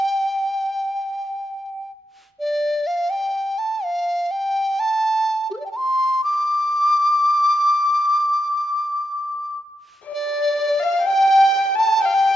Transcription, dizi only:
0, 0, Header, 1, 2, 480
1, 0, Start_track
1, 0, Tempo, 950872
1, 1200, Time_signature, 4, 2, 24, 8
1, 3125, Tempo, 970874
1, 6174, End_track
2, 0, Start_track
2, 0, Title_t, "Dizi"
2, 0, Program_c, 0, 73
2, 0, Note_on_c, 0, 79, 81
2, 963, Note_off_c, 0, 79, 0
2, 1209, Note_on_c, 0, 74, 68
2, 1447, Note_on_c, 0, 77, 67
2, 1455, Note_off_c, 0, 74, 0
2, 1564, Note_on_c, 0, 79, 65
2, 1572, Note_off_c, 0, 77, 0
2, 1809, Note_on_c, 0, 81, 64
2, 1816, Note_off_c, 0, 79, 0
2, 1939, Note_on_c, 0, 77, 66
2, 1947, Note_off_c, 0, 81, 0
2, 2175, Note_on_c, 0, 79, 76
2, 2182, Note_off_c, 0, 77, 0
2, 2420, Note_on_c, 0, 81, 81
2, 2428, Note_off_c, 0, 79, 0
2, 2776, Note_off_c, 0, 81, 0
2, 2779, Note_on_c, 0, 67, 37
2, 2786, Note_on_c, 0, 69, 33
2, 2789, Note_off_c, 0, 67, 0
2, 2807, Note_off_c, 0, 69, 0
2, 2810, Note_on_c, 0, 72, 37
2, 2823, Note_off_c, 0, 72, 0
2, 2826, Note_on_c, 0, 74, 38
2, 2851, Note_off_c, 0, 74, 0
2, 2854, Note_on_c, 0, 79, 43
2, 2864, Note_off_c, 0, 79, 0
2, 2885, Note_on_c, 0, 81, 46
2, 2909, Note_on_c, 0, 84, 72
2, 2917, Note_off_c, 0, 81, 0
2, 3137, Note_off_c, 0, 84, 0
2, 3148, Note_on_c, 0, 86, 88
2, 4800, Note_off_c, 0, 86, 0
2, 5073, Note_on_c, 0, 74, 87
2, 5421, Note_on_c, 0, 77, 83
2, 5428, Note_off_c, 0, 74, 0
2, 5533, Note_on_c, 0, 79, 98
2, 5541, Note_off_c, 0, 77, 0
2, 5884, Note_off_c, 0, 79, 0
2, 5887, Note_on_c, 0, 81, 86
2, 6006, Note_on_c, 0, 79, 101
2, 6014, Note_off_c, 0, 81, 0
2, 6174, Note_off_c, 0, 79, 0
2, 6174, End_track
0, 0, End_of_file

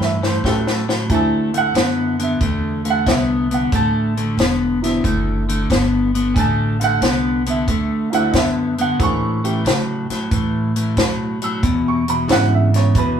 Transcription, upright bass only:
0, 0, Header, 1, 3, 480
1, 0, Start_track
1, 0, Tempo, 658617
1, 799, Time_signature, 4, 2, 24, 8
1, 9614, End_track
2, 0, Start_track
2, 0, Title_t, "Upright bass"
2, 0, Program_c, 0, 32
2, 0, Note_on_c, 0, 43, 84
2, 305, Note_off_c, 0, 43, 0
2, 320, Note_on_c, 0, 45, 79
2, 784, Note_off_c, 0, 45, 0
2, 800, Note_on_c, 0, 38, 76
2, 1264, Note_off_c, 0, 38, 0
2, 1268, Note_on_c, 0, 42, 84
2, 1737, Note_off_c, 0, 42, 0
2, 1753, Note_on_c, 0, 40, 82
2, 2219, Note_off_c, 0, 40, 0
2, 2234, Note_on_c, 0, 36, 89
2, 2699, Note_off_c, 0, 36, 0
2, 2713, Note_on_c, 0, 33, 81
2, 3179, Note_off_c, 0, 33, 0
2, 3187, Note_on_c, 0, 28, 92
2, 3655, Note_off_c, 0, 28, 0
2, 3675, Note_on_c, 0, 30, 80
2, 4139, Note_off_c, 0, 30, 0
2, 4154, Note_on_c, 0, 31, 82
2, 4618, Note_off_c, 0, 31, 0
2, 4633, Note_on_c, 0, 33, 89
2, 5098, Note_off_c, 0, 33, 0
2, 5109, Note_on_c, 0, 36, 91
2, 5576, Note_off_c, 0, 36, 0
2, 5593, Note_on_c, 0, 38, 80
2, 6059, Note_off_c, 0, 38, 0
2, 6073, Note_on_c, 0, 42, 86
2, 6539, Note_off_c, 0, 42, 0
2, 6558, Note_on_c, 0, 45, 79
2, 7021, Note_off_c, 0, 45, 0
2, 7031, Note_on_c, 0, 49, 93
2, 7335, Note_off_c, 0, 49, 0
2, 7516, Note_on_c, 0, 45, 81
2, 7981, Note_off_c, 0, 45, 0
2, 7996, Note_on_c, 0, 47, 82
2, 8462, Note_off_c, 0, 47, 0
2, 8476, Note_on_c, 0, 40, 85
2, 8943, Note_off_c, 0, 40, 0
2, 8951, Note_on_c, 0, 44, 96
2, 9421, Note_off_c, 0, 44, 0
2, 9435, Note_on_c, 0, 42, 81
2, 9614, Note_off_c, 0, 42, 0
2, 9614, End_track
3, 0, Start_track
3, 0, Title_t, "Muted upright bass strokes"
3, 7358, Note_on_c, 9, 29, 39
3, 7430, Note_off_c, 9, 29, 0
3, 9614, End_track
0, 0, End_of_file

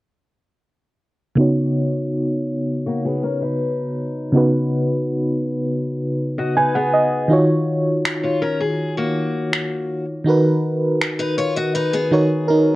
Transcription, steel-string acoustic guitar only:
0, 0, Header, 1, 2, 480
1, 0, Start_track
1, 0, Tempo, 740741
1, 895, Time_signature, 4, 2, 24, 8
1, 8263, End_track
2, 0, Start_track
2, 0, Title_t, "Steel-string acoustic guitar"
2, 0, Program_c, 0, 25
2, 1855, Note_on_c, 0, 66, 67
2, 1860, Note_on_c, 0, 58, 59
2, 1969, Note_off_c, 0, 66, 0
2, 1971, Note_off_c, 0, 58, 0
2, 1976, Note_on_c, 0, 68, 71
2, 1980, Note_on_c, 0, 59, 62
2, 2089, Note_off_c, 0, 68, 0
2, 2092, Note_off_c, 0, 59, 0
2, 2095, Note_on_c, 0, 70, 76
2, 2098, Note_on_c, 0, 61, 60
2, 2209, Note_off_c, 0, 70, 0
2, 2211, Note_off_c, 0, 61, 0
2, 2215, Note_on_c, 0, 71, 61
2, 2219, Note_on_c, 0, 63, 52
2, 2909, Note_off_c, 0, 71, 0
2, 2911, Note_off_c, 0, 63, 0
2, 4135, Note_on_c, 0, 75, 70
2, 4139, Note_on_c, 0, 66, 56
2, 4249, Note_off_c, 0, 75, 0
2, 4251, Note_off_c, 0, 66, 0
2, 4255, Note_on_c, 0, 71, 73
2, 4259, Note_on_c, 0, 63, 64
2, 4369, Note_off_c, 0, 71, 0
2, 4371, Note_off_c, 0, 63, 0
2, 4375, Note_on_c, 0, 68, 71
2, 4379, Note_on_c, 0, 59, 62
2, 4717, Note_off_c, 0, 68, 0
2, 4719, Note_off_c, 0, 59, 0
2, 5335, Note_on_c, 0, 73, 67
2, 5340, Note_on_c, 0, 65, 57
2, 5449, Note_off_c, 0, 73, 0
2, 5451, Note_off_c, 0, 65, 0
2, 5454, Note_on_c, 0, 70, 77
2, 5458, Note_on_c, 0, 61, 62
2, 5568, Note_off_c, 0, 70, 0
2, 5570, Note_off_c, 0, 61, 0
2, 5575, Note_on_c, 0, 68, 75
2, 5803, Note_off_c, 0, 68, 0
2, 5814, Note_on_c, 0, 66, 69
2, 5818, Note_on_c, 0, 58, 62
2, 6508, Note_off_c, 0, 66, 0
2, 6510, Note_off_c, 0, 58, 0
2, 7252, Note_on_c, 0, 71, 70
2, 7256, Note_on_c, 0, 63, 60
2, 7367, Note_off_c, 0, 71, 0
2, 7370, Note_off_c, 0, 63, 0
2, 7374, Note_on_c, 0, 73, 80
2, 7378, Note_on_c, 0, 65, 65
2, 7488, Note_off_c, 0, 73, 0
2, 7490, Note_off_c, 0, 65, 0
2, 7493, Note_on_c, 0, 75, 78
2, 7497, Note_on_c, 0, 66, 65
2, 7608, Note_off_c, 0, 75, 0
2, 7610, Note_off_c, 0, 66, 0
2, 7613, Note_on_c, 0, 71, 80
2, 7617, Note_on_c, 0, 63, 69
2, 7728, Note_off_c, 0, 71, 0
2, 7730, Note_off_c, 0, 63, 0
2, 7732, Note_on_c, 0, 68, 67
2, 7736, Note_on_c, 0, 59, 56
2, 8263, Note_off_c, 0, 59, 0
2, 8263, Note_off_c, 0, 68, 0
2, 8263, End_track
0, 0, End_of_file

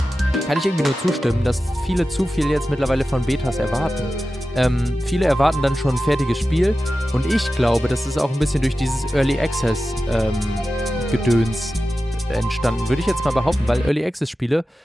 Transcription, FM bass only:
0, 0, Header, 1, 2, 480
1, 0, Start_track
1, 0, Key_signature, -2, "minor"
1, 0, Tempo, 444444
1, 1408, Time_signature, 4, 2, 24, 8
1, 14996, End_track
2, 0, Start_track
2, 0, Title_t, "FM bass"
2, 0, Program_c, 0, 39
2, 0, Note_on_c, 0, 36, 107
2, 185, Note_off_c, 0, 36, 0
2, 209, Note_on_c, 0, 36, 102
2, 339, Note_off_c, 0, 36, 0
2, 1406, Note_on_c, 0, 31, 82
2, 3071, Note_off_c, 0, 31, 0
2, 3088, Note_on_c, 0, 29, 86
2, 4992, Note_off_c, 0, 29, 0
2, 5007, Note_on_c, 0, 33, 85
2, 6912, Note_off_c, 0, 33, 0
2, 6925, Note_on_c, 0, 36, 84
2, 8831, Note_off_c, 0, 36, 0
2, 9088, Note_on_c, 0, 31, 88
2, 10752, Note_off_c, 0, 31, 0
2, 10769, Note_on_c, 0, 29, 83
2, 12672, Note_off_c, 0, 29, 0
2, 12689, Note_on_c, 0, 33, 84
2, 14592, Note_off_c, 0, 33, 0
2, 14607, Note_on_c, 0, 36, 87
2, 14996, Note_off_c, 0, 36, 0
2, 14996, End_track
0, 0, End_of_file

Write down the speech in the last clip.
kann ich irgendwie nur zustimmen, dass viele zu viel jetzt mittlerweile von Betas erwarten. Ähm, viele erwarten dann schon ein fertiges Spiel und ich glaube, das ist auch ein bisschen durch dieses Early Access ähm, Gedöns entstanden, würde ich jetzt mal behaupten, weil Early Access Spiele